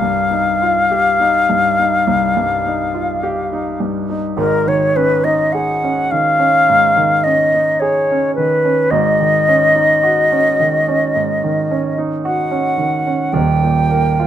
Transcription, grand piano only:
0.00 2.02 C2 medium
0.00 0.48 G2 soft
0.31 0.77 D#4 medium
0.62 1.07 F4 medium
0.91 1.37 G4 medium
1.20 1.66 D#4 medium
1.50 1.95 G2 medium
1.79 2.25 D#4 medium
2.07 4.33 C2 medium
2.37 2.82 G2 medium
2.66 3.11 D#4 medium
2.94 3.39 F4 medium
3.23 3.68 G4 medium
3.53 3.97 D#4 medium
3.80 4.26 G2 soft
4.10 4.38 D#4 medium
4.37 6.63 G#1 medium
4.37 6.63 G#2 medium
4.67 5.13 D#3 medium
4.96 5.42 C#4 medium
5.25 5.71 D#4 medium
5.54 5.99 G#4 medium
5.84 6.28 C#4 medium
6.12 6.56 D#3 medium
6.39 6.84 C#4 medium
6.69 8.88 G#2 medium
6.97 7.42 D#3 medium
7.26 7.70 C#4 medium
7.55 7.99 D#4 medium
7.82 8.26 G#4 medium
8.11 8.54 C#4 medium
8.38 8.81 D#3 medium
8.65 8.91 C#4 medium
8.91 11.12 G#1 medium
8.91 11.12 G#2 medium
9.20 9.64 D#3 soft
9.48 9.92 C#4 medium
9.75 10.21 D#4 medium
10.03 10.49 F#4 medium
10.32 10.77 C#4 medium
10.60 11.05 D#3 medium
10.88 11.33 C#4 medium
11.16 13.31 G#2 medium
11.44 11.87 D#3 medium
11.71 12.14 C#4 medium
11.98 12.41 D#4 medium
12.25 12.69 F#4 medium
12.51 12.96 C#4 medium
12.78 13.23 D#3 medium
13.07 13.35 C#4 medium
13.33 14.26 D#1 medium
13.33 14.26 D#2 medium
13.63 14.08 A#2 medium
13.91 14.26 A#3 medium
14.19 14.26 F4 medium

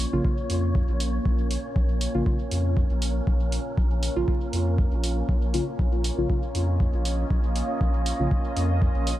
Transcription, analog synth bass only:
0.13 0.21 A#1 medium
0.50 0.81 F2 medium
0.89 1.19 A#1 loud
1.25 1.57 A#1 medium
1.76 2.07 A#1 loud
2.15 2.22 A#1 medium
2.52 2.83 F2 medium
2.90 3.21 A#1 medium
3.27 3.59 A#1 medium
3.78 4.09 A#1 loud
4.16 4.24 A#1 medium
4.53 4.85 F2 medium
4.92 5.23 A#1 medium
5.29 5.60 A#1 loud
5.79 6.11 A#1 loud
6.18 6.26 A#1 medium
6.55 6.86 F2 medium
6.94 7.24 A#1 loud
7.30 7.62 A#1 loud
7.81 8.12 A#1 loud
8.20 8.27 A#1 medium
8.57 8.88 F2 medium
8.95 9.20 A#1 medium

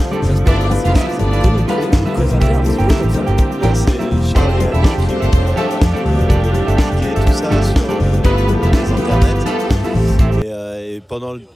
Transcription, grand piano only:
0.00 0.11 G3 medium
0.00 0.11 C4 medium
0.00 0.12 D4 medium
0.00 0.12 F4 medium
0.00 0.13 A4 loud
0.00 0.49 C5 medium
0.11 0.43 G3 medium
0.11 0.43 C4 medium
0.11 0.43 D4 medium
0.11 0.43 F4 medium
0.11 0.44 A4 loud
0.46 0.68 G3 medium
0.46 0.68 B3 medium
0.46 0.69 E4 medium
0.46 0.69 F4 medium
0.46 0.69 A4 medium
0.71 1.15 G3 medium
0.71 1.15 B3 medium
0.71 1.15 E4 medium
0.71 1.15 F4 medium
0.71 1.15 B4 loud
1.19 1.63 G3 medium
1.19 1.63 B3 medium
1.19 1.63 E4 medium
1.19 1.63 F4 medium
1.19 1.64 A4 medium
1.67 2.01 G3 medium
1.67 2.01 B3 medium
1.67 2.02 E4 medium
1.67 2.02 F4 medium
1.67 2.02 A4 loud
2.05 2.15 G3 medium
2.05 2.17 B3 medium
2.05 2.16 E4 medium
2.05 2.17 F4 medium
2.05 2.17 A4 loud
2.16 2.60 G3 medium
2.16 2.60 A#3 medium
2.16 2.61 C4 medium
2.16 2.61 E4 medium
2.16 2.61 A#4 loud
2.65 3.09 G3 medium
2.65 3.09 A#3 medium
2.65 3.09 C4 medium
2.65 3.10 E4 medium
2.65 3.10 A4 loud
3.14 3.58 G3 medium
3.14 3.58 A#3 medium
3.14 3.58 C4 medium
3.14 3.58 E4 medium
3.14 3.59 A#4 loud
3.62 3.96 G3 medium
3.62 3.96 A#3 medium
3.62 3.96 C4 medium
3.62 3.96 E4 medium
3.62 3.97 A#4 medium
4.00 4.32 G3 medium
4.00 4.32 A#3 medium
4.00 4.32 C4 medium
4.00 4.32 E4 medium
4.00 4.32 A#4 medium
4.35 4.57 G3 medium
4.35 4.57 C4 medium
4.35 4.58 D4 medium
4.35 4.58 F4 medium
4.35 4.58 A4 loud
4.59 5.03 G3 medium
4.59 5.03 C4 medium
4.59 5.04 D4 medium
4.59 5.04 F4 medium
4.59 4.67 G#4 medium
4.66 5.07 A4 medium
5.08 5.52 G3 medium
5.08 5.52 C4 medium
5.08 5.52 D4 medium
5.08 5.52 F4 medium
5.08 5.53 A4 medium
5.56 5.90 G3 medium
5.56 5.90 C4 medium
5.56 5.90 D4 medium
5.56 5.90 F4 medium
5.56 5.91 A4 loud
5.94 6.26 G3 medium
5.94 6.26 C4 medium
5.94 6.26 D4 medium
5.94 6.27 F4 medium
5.94 6.27 A4 loud
6.29 6.51 G3 medium
6.29 6.52 C4 medium
6.29 6.52 D4 medium
6.29 6.52 F4 medium
6.29 6.52 A4 loud
6.54 6.98 G3 medium
6.54 6.98 C4 medium
6.54 6.98 D4 medium
6.54 6.98 F4 medium
6.54 6.98 A4 loud
7.02 7.46 G3 medium
7.02 7.46 C4 medium
7.02 7.47 D4 medium
7.02 7.47 F4 medium
7.02 7.10 G#4 medium
7.10 7.50 A4 loud
7.51 7.84 G3 medium
7.51 7.85 C4 medium
7.51 7.85 D4 medium
7.51 7.85 F4 medium
7.51 7.85 A4 medium
7.88 8.20 G3 medium
7.88 8.21 C4 medium
7.88 8.21 D4 medium
7.88 8.21 F4 medium
7.88 8.21 A4 loud
8.23 8.46 G3 medium
8.23 8.46 B3 medium
8.23 8.46 E4 medium
8.23 8.46 F4 medium
8.23 8.46 A4 medium
8.48 8.92 G3 medium
8.48 8.92 B3 medium
8.48 8.92 E4 medium
8.48 8.93 F4 medium
8.48 8.56 G#4 medium
8.55 8.96 A4 loud
8.97 9.41 G3 medium
8.97 9.41 B3 medium
8.97 9.41 E4 medium
8.97 9.41 F4 medium
8.97 9.41 A4 medium
9.46 9.79 G3 medium
9.46 9.79 B3 medium
9.46 9.79 E4 medium
9.46 9.79 F4 medium
9.46 9.80 A4 loud
9.83 9.93 G3 medium
9.83 9.95 B3 medium
9.83 9.94 E4 medium
9.83 9.95 F4 medium
9.83 9.94 A4 loud
9.94 10.38 G3 medium
9.94 10.38 A3 medium
9.94 10.38 C4 medium
9.94 10.39 E4 medium
9.94 10.39 A4 medium

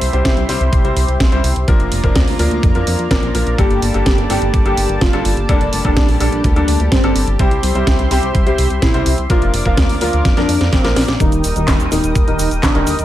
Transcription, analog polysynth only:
3.58 3.80 G4 loud
3.94 4.16 G4 medium
4.30 4.52 G4 medium
4.66 4.88 G4 loud
5.01 5.31 F4 medium
5.49 5.71 D4 medium
5.85 6.07 D4 medium
6.20 6.43 D4 medium
6.56 6.78 D4 loud
6.92 7.21 C4 medium
7.40 7.62 G4 loud
7.75 7.97 G4 medium
8.11 8.33 G4 medium
8.47 8.69 G4 medium
8.82 9.12 E4 loud
9.30 9.52 F4 medium
9.65 9.88 F4 medium
10.01 10.23 F4 loud
10.37 10.59 D4 loud
10.72 11.02 C4 loud
11.20 11.42 D#3 medium
11.20 11.42 D#4 loud
11.56 11.78 D#3 medium
11.56 11.78 D#4 medium
11.91 12.14 D#3 medium
11.91 12.14 D#4 loud
12.27 12.50 D#3 medium
12.27 12.50 D#4 medium
12.63 12.93 D3 medium
12.63 12.93 D4 medium

